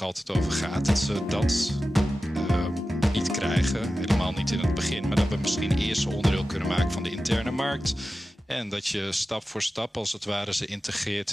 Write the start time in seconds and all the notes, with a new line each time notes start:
0.35 D#2 F#3 A#3 C#4 D#4 F4, kick, closed hi-hat
0.62 muted clean electric guitar stroke, closed hi-hat
0.75 C#2 C#4, closed hi-hat
0.88 muted clean electric guitar stroke, kick, snare, clap, closed hi-hat
1.02 C#2
1.15 F#3 A#3 C#4 D#4 F4, closed hi-hat
1.29 D#2 D#4, closed hi-hat
1.42 D#2 C#4, kick, closed hi-hat
1.56 closed hi-hat
1.69 C#2, muted clean electric guitar stroke, closed hi-hat
1.82 D#4, closed hi-hat
1.96 C#2 F#4, kick, snare, clap, closed hi-hat
2.09 muted clean electric guitar stroke, closed hi-hat
2.23 D#2, closed hi-hat
2.36 F#3 A#3 C#4 D#4 F4, closed hi-hat
2.49 F2 G#3 C4 D#4 F4, kick, closed hi-hat
2.76 muted clean electric guitar stroke, closed hi-hat
2.89 D#2 D#4, closed hi-hat
3.03 kick, snare, clap, closed hi-hat
3.16 F2 G#3 C4 D#4 F4
3.30 G#3 C4 D#4 F4 D#5, closed hi-hat
3.43 D#2 F4, closed hi-hat
3.56 C2 C4 F5, kick, closed hi-hat
3.70 closed hi-hat
3.83 F2 F#5, muted clean electric guitar stroke, closed hi-hat
3.97 D#4, closed hi-hat
4.10 D#2 G#5, kick, snare, clap, closed hi-hat
4.23 closed hi-hat
4.37 C#2 C4 A#5, closed hi-hat
4.50 A#3, closed hi-hat
4.63 D#2 F#3 A#3 C#4 D#4 F4, kick, closed hi-hat
4.90 muted clean electric guitar stroke, closed hi-hat
5.04 C#2 C#4, closed hi-hat
5.17 kick, snare, clap, closed hi-hat
5.30 C#2
5.44 F#3 A#3 C#4 D#4 F4, closed hi-hat
5.57 D#2 D#4, closed hi-hat
5.71 D#2 C#4, kick, closed hi-hat
5.84 closed hi-hat
5.97 C#2, muted clean electric guitar stroke, closed hi-hat
6.11 D#4, closed hi-hat
6.24 C#2 F#4, kick, snare, clap, closed hi-hat
6.38 muted clean electric guitar stroke, closed hi-hat
6.51 D#2, closed hi-hat
6.64 F#3 A#3 C#4 D#4 F4, closed hi-hat
6.77 F2 G#3 C4 D#4 F4, kick, closed hi-hat
7.05 muted clean electric guitar stroke, closed hi-hat
7.18 D#2 D#4, closed hi-hat
7.31 muted clean electric guitar stroke, kick, snare, clap, closed hi-hat
7.44 F2 G#3 C4 D#4 F4, closed hi-hat
7.58 G#3 C4 D#4 F4, closed hi-hat
7.71 D#2 F4, closed hi-hat
7.85 C2 C4, kick, closed hi-hat
7.99 closed hi-hat
8.12 F2, muted clean electric guitar stroke, closed hi-hat
8.25 D#4, closed hi-hat
8.38 muted clean electric guitar stroke, kick, clap, closed hi-hat
8.52 F3, clap, closed hi-hat
8.65 C4, clap, closed hi-hat
8.79 D#2 A#3, clap, closed hi-hat